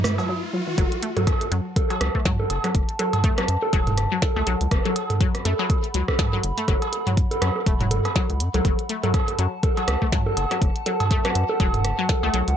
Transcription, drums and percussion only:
0.04 cross-stick, mid tom, maracas
0.18 cowbell, maracas
0.78 kick, closed hi-hat, low bongo
0.92 closed hi-hat
1.03 closed hi-hat
1.17 closed hi-hat, mid tom, low bongo
1.27 kick, cross-stick, closed hi-hat, cowbell
1.41 closed hi-hat, low bongo
1.52 closed hi-hat
1.76 kick, closed hi-hat, low bongo
1.90 closed hi-hat, cowbell
2.01 cross-stick, closed hi-hat, low bongo
2.15 kick
2.25 kick, snare, closed hi-hat, mid tom
2.40 low bongo
2.50 closed hi-hat, cowbell
2.64 cross-stick, closed hi-hat, low bongo
2.75 kick, closed hi-hat
2.89 closed hi-hat
2.99 closed hi-hat, low bongo
3.13 closed hi-hat, mid tom, cowbell
3.24 kick, closed hi-hat, low bongo
3.38 cross-stick, closed hi-hat
3.48 closed hi-hat
3.62 low bongo
3.73 kick, closed hi-hat, cowbell
3.87 closed hi-hat, mid tom, low bongo
3.98 cross-stick, closed hi-hat
4.22 kick, snare, closed hi-hat, low bongo
4.36 cowbell
4.47 closed hi-hat, low bongo
4.61 closed hi-hat
4.71 kick, cross-stick, closed hi-hat
4.85 closed hi-hat, low bongo
4.96 closed hi-hat, cowbell
5.10 closed hi-hat, mid tom, low bongo
5.21 kick, closed hi-hat
5.35 cross-stick, closed hi-hat
5.45 closed hi-hat, low bongo
5.59 cowbell
5.70 kick, closed hi-hat, low bongo
5.84 closed hi-hat
5.94 closed hi-hat
6.08 kick, cross-stick, low bongo
6.19 kick, snare, closed hi-hat, mid tom, cowbell
6.33 low bongo
6.44 closed hi-hat
6.58 closed hi-hat
6.68 kick, cross-stick, closed hi-hat, low bongo
6.82 closed hi-hat, cowbell
6.93 closed hi-hat, low bongo
7.07 closed hi-hat, mid tom
7.17 kick, closed hi-hat
7.31 closed hi-hat, low bongo
7.42 cross-stick, closed hi-hat, cowbell
7.56 low bongo
7.66 kick, closed hi-hat
7.80 closed hi-hat, mid tom
7.91 closed hi-hat, mid tom, low bongo
8.05 cross-stick, closed hi-hat, cowbell
8.16 kick, snare, closed hi-hat, low bongo
8.30 closed hi-hat
8.40 closed hi-hat
8.54 closed hi-hat, low bongo
8.65 kick, closed hi-hat, low bongo
8.79 closed hi-hat
8.89 closed hi-hat
9.04 closed hi-hat, mid tom, low bongo
9.14 kick, cross-stick, closed hi-hat, cowbell
9.28 closed hi-hat, low bongo
9.39 closed hi-hat
9.63 kick, closed hi-hat, low bongo
9.77 closed hi-hat, cowbell
9.88 cross-stick, closed hi-hat, low bongo
10.02 kick
10.12 kick, snare, closed hi-hat, mid tom
10.26 low bongo
10.37 closed hi-hat, cowbell
10.51 cross-stick, closed hi-hat, low bongo
10.62 kick, closed hi-hat
10.76 closed hi-hat
10.86 closed hi-hat, low bongo
11.00 closed hi-hat, mid tom, cowbell
11.11 kick, closed hi-hat, low bongo
11.25 cross-stick, closed hi-hat
11.35 closed hi-hat
11.49 low bongo
11.60 kick, closed hi-hat, cowbell
11.74 closed hi-hat, mid tom, low bongo
11.85 cross-stick, closed hi-hat
12.09 kick, snare, closed hi-hat, low bongo
12.23 cowbell
12.34 closed hi-hat, low bongo
12.48 closed hi-hat

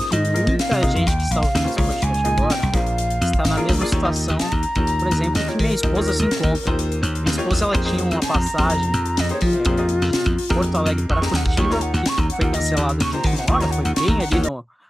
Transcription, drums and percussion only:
0.00 snare, closed hi-hat
0.12 closed hi-hat
0.25 closed hi-hat
0.36 closed hi-hat
0.47 kick, closed hi-hat
0.59 snare, closed hi-hat
0.73 snare, closed hi-hat
0.83 kick, closed hi-hat
0.96 closed hi-hat
1.07 kick, closed hi-hat
1.20 closed hi-hat
1.32 closed hi-hat
1.43 kick, snare, closed hi-hat
1.55 snare, closed hi-hat
1.68 closed hi-hat
1.78 kick, open hi-hat
1.91 snare, closed hi-hat
2.02 closed hi-hat
2.14 closed hi-hat
2.25 closed hi-hat
2.38 kick, closed hi-hat
2.50 snare, closed hi-hat
2.62 closed hi-hat
2.74 kick, snare, closed hi-hat
2.86 closed hi-hat
2.98 closed hi-hat
3.10 closed hi-hat
3.22 closed hi-hat
3.33 kick, closed hi-hat
3.45 snare, closed hi-hat
3.57 closed hi-hat
3.69 kick, open hi-hat
3.81 closed hi-hat
3.92 kick, closed hi-hat
4.16 closed hi-hat
4.28 closed hi-hat
4.39 snare, closed hi-hat
4.52 kick, closed hi-hat
4.63 closed hi-hat
4.75 kick, closed hi-hat
4.87 closed hi-hat
4.99 closed hi-hat
5.11 closed hi-hat
5.24 closed hi-hat
5.35 snare, closed hi-hat
5.48 closed hi-hat
5.59 kick, open hi-hat
5.72 closed hi-hat
5.83 kick, closed hi-hat
5.95 closed hi-hat
6.08 closed hi-hat
6.20 closed hi-hat
6.31 snare, closed hi-hat
6.43 kick, closed hi-hat
6.55 open hi-hat
6.67 kick, closed hi-hat
6.79 closed hi-hat
6.92 closed hi-hat
7.03 closed hi-hat
7.15 closed hi-hat
7.27 snare, closed hi-hat
7.39 closed hi-hat
7.51 kick, open hi-hat
7.63 closed hi-hat
7.75 kick, closed hi-hat
7.87 snare
7.98 closed hi-hat
8.11 closed hi-hat
8.22 snare, closed hi-hat
8.34 kick, closed hi-hat
8.46 closed hi-hat
8.58 kick, snare, closed hi-hat
8.70 closed hi-hat
8.83 closed hi-hat
8.94 closed hi-hat
9.05 closed hi-hat
9.17 snare, closed hi-hat
9.29 closed hi-hat
9.41 kick, open hi-hat
9.53 closed hi-hat
9.65 kick, closed hi-hat
9.77 closed hi-hat
9.89 closed hi-hat
10.02 closed hi-hat
10.13 snare, closed hi-hat
10.26 kick, closed hi-hat
10.38 open hi-hat
10.50 kick, snare, closed hi-hat
10.62 closed hi-hat
10.75 closed hi-hat
10.86 closed hi-hat
10.98 closed hi-hat
11.10 kick
11.22 snare
11.34 snare
11.46 kick
11.57 kick, closed hi-hat
11.70 snare
11.81 closed hi-hat
11.94 closed hi-hat
12.06 snare, closed hi-hat
12.18 kick, closed hi-hat
12.30 closed hi-hat
12.41 kick, closed hi-hat
12.54 closed hi-hat
12.66 closed hi-hat
12.77 closed hi-hat
12.89 closed hi-hat
13.00 snare, closed hi-hat
13.13 closed hi-hat
13.23 kick, open hi-hat
13.36 snare, closed hi-hat
13.48 kick, closed hi-hat
13.61 snare, closed hi-hat
13.72 closed hi-hat
13.85 closed hi-hat
13.96 snare, closed hi-hat
14.08 kick, closed hi-hat
14.20 open hi-hat
14.32 kick, snare, closed hi-hat
14.44 closed hi-hat

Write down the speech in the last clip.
que muita gente que está ouvindo esse podcast agora está na mesma situação, por exemplo, que minha esposa se encontra. Minha esposa ela tinha uma passagem é, de Porto Alegre para Curitiba, que foi cancelada de última hora, foi bem ali no,